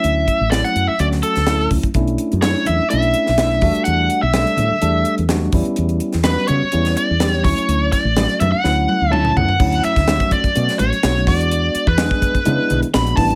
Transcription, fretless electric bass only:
\new Staff \with { instrumentName = "Fretless electric bass" } { \clef bass \time 4/4 \key e \dorian \tempo 4 = 126 d,8 r16 a,,8 r16 fis,16 r16 d,8 r16 d,8. cis,16 r16 | b,,8 r16 fis,8 r16 e,16 r16 b,,8 r16 b,,8. e,16 r16 | e,8 r16 b,,8 r16 a,16 r16 e,8 r16 e,8. e,16 r16 | e,8 r16 e,8 r16 cis16 r16 e,8 r16 e,8. d,16 r16 |
d,8 r16 a,,8 r16 fis,16 r16 d,8 r16 d,8. cis,16 r16 | d,8 r16 d,8 r8. b,16 r16 a,,16 r16 b,,8 e,8~ | e,8 r16 e,8 r8. cis16 r16 b,,16 r16 ais,,8 a,,8 | }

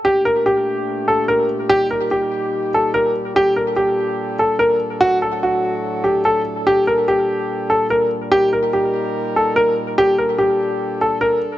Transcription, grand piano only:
\new Staff \with { instrumentName = "Grand piano" } { \time 4/4 \key g \minor \tempo 4 = 145 g'8 bes'8 g'4. a'8 bes'8 r8 | g'8 bes'8 g'4. a'8 bes'8 r8 | g'8 bes'8 g'4. a'8 bes'8 r8 | fis'8 a'8 fis'4. g'8 a'8 r8 |
g'8 bes'8 g'4. a'8 bes'8 r8 | g'8 bes'8 g'4. a'8 bes'8 r8 | g'8 bes'8 g'4. a'8 bes'8 r8 | }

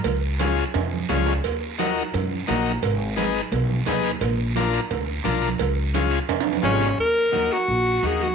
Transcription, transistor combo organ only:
\new Staff \with { instrumentName = "Transistor combo organ" } { \time 4/4 \key ees \minor \tempo 4 = 173 r4 <des' f' aes'>8 r4. <des' f' aes'>8 r8 | r4 <ees' ges' bes'>8 r4. <ees' ges' bes'>8 r8 | r4 <ees' aes' ces''>8 r4. <ees' aes' ces''>8 r8 | r4 <d' f' bes'>8 r4. <d' f' bes'>8 r8 |
r4 <des' f' aes'>8 r4. <des' f' aes'>8 r8 | r4 <bes ees' ges'>8 r4. <bes ees' ges'>8 r8 | }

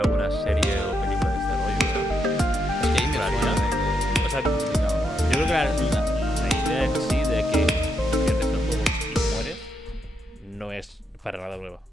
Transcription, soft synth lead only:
\new Staff \with { instrumentName = "Soft synth lead" } { \time 4/4 \key g \minor \tempo 4 = 102 d''8 ees''8 f''8 g''2 ees''8 | f''8 g''8 a''8 bes''2 d''8 | ees''8 f''8 g''8 d''8 ees''8 f''8 g''8 c''8 | ees''8. d''16 ees''16 r16 c''4. r8 bes'8 |
r1 | }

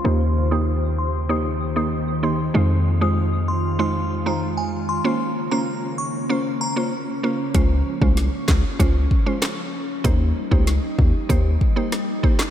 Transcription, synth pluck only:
\new Staff \with { instrumentName = "Synth pluck" } { \time 4/4 \key des \lydian \tempo 4 = 96 <bes ees' g' c''>8. <bes ees' g' c''>16 r4 <bes ees' g' c''>16 r8 <bes ees' g' c''>16 r8 <bes ees' g' c''>16 r16 | <aes ees' f' c''>8. <aes ees' f' c''>16 r4 <aes ees' f' c''>16 r8 <aes ees' f' c''>16 r4 | <bes des' f' c''>8. <bes des' f' c''>16 r4 <bes des' f' c''>16 r8 <bes des' f' c''>16 r8 <bes des' f' c''>16 r16 | <aes des' f' c''>8. <aes des' f' c''>16 r4 <aes des' f' c''>16 r8 <aes des' f' c''>16 r4 |
<bes ees' g' c''>8. <bes ees' g' c''>16 r4 <bes ees' g' c''>16 r8 <bes ees' g' c''>16 r8 <bes ees' g' c''>16 r16 | }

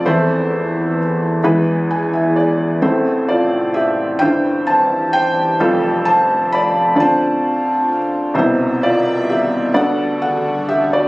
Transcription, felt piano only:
<<
  \new Staff \with { instrumentName = "Felt piano" } { \time 6/8 \key a \minor \tempo 4. = 43 << { <a' e''>4. r8 gis''16 e''16 d''8 | e'8 <f' d''>8 <g' e''>8 <c'' g''>8 <c'' a''>8 <c'' g''>8~ | <c'' g''>8 <c'' a''>8 <d'' b''>8 <c'' a''>4 r8 | <e' c''>8 <f' d''>8 <g' e''>8 <a' fis''>8 <a' fis''>8 <g' e''>16 <fis' d''>16 | } \\ { <a e' c''>4 r8 <gis e' b'>4 r8 | <a c' c''>4 r8 <g e'>4 r8 | <g f' a'>4 r8 <c' f' d''>4 r8 | <b, c'' e''>4 r8 <b fis' d''>4 r8 | } >> }
  \new Staff \with { instrumentName = "Felt piano" } { \clef bass \time 6/8 \key a \minor <e, e>4. <e, e>4. | <a,, a,>4. <g,, g,>4. | <f,, f,>4. <d, d>4. | <c, c>4. <d, d>4. | }
>>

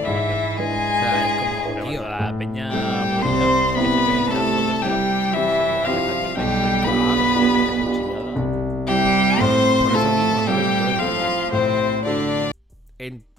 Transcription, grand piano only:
\new Staff \with { instrumentName = "Grand piano" } { \time 3/4 \key c \major \tempo 4 = 57 gis,8 <d' e' b'>8 <d' e' b'>8 <d' e' b'>8 a,8 <c' e' a'>8 | c,8 <c' e' g'>8 <c' e' g'>8 <c' e' g'>8 <c' e' g'>8 <c' e' g'>8 | b,,8 <d' f' g'>8 <d' f' g'>8 <d' f' g'>8 c,8 <c' e' g'>8 | \key f \lydian a,8 <c' f' a'>8 <c' f' a'>8 <c' f' a'>8 a,8 <d' fis' a'>8 | }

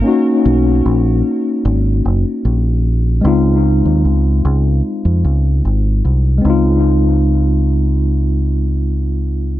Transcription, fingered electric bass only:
\new Staff \with { instrumentName = "Fingered electric bass" } { \clef bass \time 4/4 \key des \major \tempo 4 = 75 r8 ces,8 bes,,8 r8 aes,,8 ges,,16 r16 bes,,4 | des,8. ees,16 des,8 des,8 r16 f,16 des,8 aes,,8 c,8 | des,1 | }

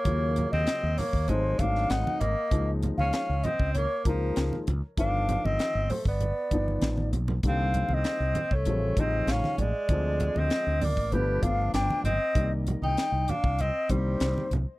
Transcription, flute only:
\new Staff \with { instrumentName = "Flute" } { \time 4/4 \key g \minor \tempo 4 = 98 des''8. ees''8. des''8 c''8 f''8 ges''8 ees''8~ | ees''16 r8 f''8. ees''8 des''8 bes'4 r8 | f''8. ees''8. c''16 d''4.~ d''16 r8 | f''8. ees''4 des''8. ees''8 eis''8 d''8~ |
d''8. ees''8. d''8 b'8 f''8 g''8 ees''8~ | ees''16 r8 g''8. f''8 ees''8 c''4 r8 | }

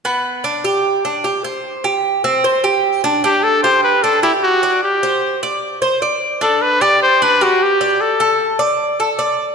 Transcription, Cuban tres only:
\new Staff \with { instrumentName = "Cuban tres" } { \time 4/4 \key g \major \tempo 4 = 151 b4 d'8 g'4 d'8 g'8 c''8~ | c''8 g'4 c'8 c''8 g'4 d'8 | d'4 g'4 d'8 g'4 d''8~ | d''8 c''4 d''4 c''8 d''4 |
d'4 g'4 d'8 g'4 d''8~ | d''8 a'4 d''4 a'8 d''4 | }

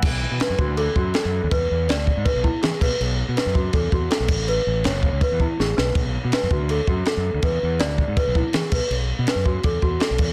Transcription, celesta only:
\new Staff \with { instrumentName = "Celesta" } { \time 4/4 \key b \dorian \tempo 4 = 163 r4 b'8 fis'8 a'8 fis'8 a'4 | b'4 d''4 b'8 e'8 gis'8 b'8 | r4 b'8 fis'8 a'8 fis'8 a'4 | b'4 cis''4 b'8 e'8 gis'8 b'8 |
r4 b'8 fis'8 a'8 fis'8 a'4 | b'4 d''4 b'8 e'8 gis'8 b'8 | r4 b'8 fis'8 a'8 fis'8 a'4 | }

